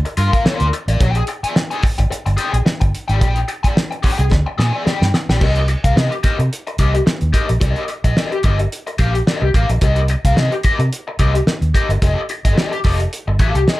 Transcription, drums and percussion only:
0.06 closed hi-hat
0.17 closed hi-hat
0.33 kick, closed hi-hat
0.46 snare
0.60 closed hi-hat
0.73 closed hi-hat
0.88 closed hi-hat
1.00 kick, closed hi-hat
1.15 closed hi-hat
1.27 closed hi-hat
1.44 closed hi-hat
1.56 snare
1.71 closed hi-hat
1.83 kick, open hi-hat
1.98 kick, closed hi-hat
2.12 closed hi-hat
2.26 closed hi-hat
2.38 closed hi-hat
2.54 closed hi-hat
2.66 snare
2.81 kick, closed hi-hat
2.95 closed hi-hat
3.09 closed hi-hat
3.21 kick, closed hi-hat
3.36 closed hi-hat
3.48 closed hi-hat
3.64 kick, closed hi-hat
3.77 snare
3.92 closed hi-hat
4.03 kick, open hi-hat
4.19 closed hi-hat
4.31 kick, snare
4.59 snare
4.87 snare
5.02 snare
5.14 snare
5.30 snare
5.41 kick, crash
5.56 closed hi-hat
5.68 closed hi-hat
5.84 kick, closed hi-hat
5.97 snare
6.12 closed hi-hat
6.23 kick, snare, closed hi-hat
6.40 closed hi-hat
6.53 closed hi-hat
6.67 closed hi-hat
6.78 kick, closed hi-hat
6.95 closed hi-hat
7.07 snare
7.21 closed hi-hat
7.34 kick, closed hi-hat
7.49 closed hi-hat
7.61 kick, closed hi-hat
7.76 closed hi-hat
7.88 closed hi-hat
8.04 kick, closed hi-hat
8.17 snare
8.32 closed hi-hat
8.43 kick, closed hi-hat
8.59 closed hi-hat
8.72 closed hi-hat
8.87 closed hi-hat
8.98 kick, closed hi-hat
9.15 closed hi-hat
9.27 snare
9.54 kick, closed hi-hat
9.69 closed hi-hat
9.81 kick, closed hi-hat
9.96 closed hi-hat
10.08 closed hi-hat
10.25 kick, closed hi-hat
10.37 snare
10.52 closed hi-hat
10.63 kick, closed hi-hat
10.80 closed hi-hat
10.93 closed hi-hat
11.19 kick, closed hi-hat
11.35 closed hi-hat
11.47 snare
11.62 closed hi-hat
11.75 kick, closed hi-hat
11.90 closed hi-hat
12.02 kick, closed hi-hat
12.29 closed hi-hat
12.45 kick, closed hi-hat
12.58 snare
12.73 closed hi-hat
12.84 kick, snare, open hi-hat
13.00 closed hi-hat
13.13 closed hi-hat
13.39 kick, closed hi-hat
13.55 closed hi-hat
13.68 snare

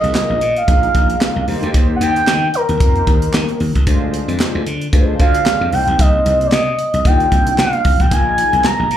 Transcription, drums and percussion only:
0.04 closed hi-hat
0.15 snare, clap
0.41 closed hi-hat
0.56 closed hi-hat
0.68 kick, closed hi-hat
0.83 closed hi-hat
0.95 kick, closed hi-hat
1.10 closed hi-hat
1.21 snare, clap
1.48 open hi-hat
1.63 closed hi-hat
1.74 kick, closed hi-hat
2.01 closed hi-hat
2.16 closed hi-hat
2.27 snare, clap
2.54 closed hi-hat
2.69 closed hi-hat
2.80 kick, closed hi-hat
2.96 closed hi-hat
3.07 kick, closed hi-hat
3.22 closed hi-hat
3.34 snare, clap
3.49 closed hi-hat
3.60 open hi-hat
3.75 kick, closed hi-hat
3.87 kick, closed hi-hat
4.14 closed hi-hat
4.29 closed hi-hat
4.40 snare, clap
4.66 closed hi-hat
4.81 closed hi-hat
4.93 kick, closed hi-hat
5.20 kick, closed hi-hat
5.34 closed hi-hat
5.46 snare, clap
5.72 open hi-hat
5.88 closed hi-hat
5.99 kick, closed hi-hat
6.26 closed hi-hat
6.41 closed hi-hat
6.52 snare, clap
6.79 closed hi-hat
6.94 closed hi-hat
7.05 kick, closed hi-hat
7.20 closed hi-hat
7.32 kick, closed hi-hat
7.47 closed hi-hat
7.58 snare, clap
7.73 closed hi-hat
7.85 kick, open hi-hat
8.00 kick, closed hi-hat
8.11 kick, closed hi-hat
8.38 closed hi-hat
8.53 closed hi-hat
8.64 snare, clap
8.91 closed hi-hat

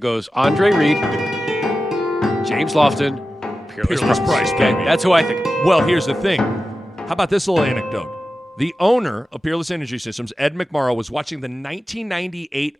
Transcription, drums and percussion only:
0.43 frame drum
0.74 frame drum
1.03 frame drum
1.63 frame drum
2.22 frame drum
2.52 frame drum
2.82 frame drum
3.43 frame drum
4.02 frame drum
4.31 frame drum
4.61 frame drum
5.20 frame drum
5.79 frame drum
6.09 frame drum
6.38 frame drum
6.98 frame drum
7.57 frame drum

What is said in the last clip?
goes Andre Reed, James Lofton, Peerless, Peerless Price. Price, okay? That's who I think about. Well, here's the thing. How about this little anecdote? The owner of Peerless Energy Systems, Ed McMorrow, was watching the 1998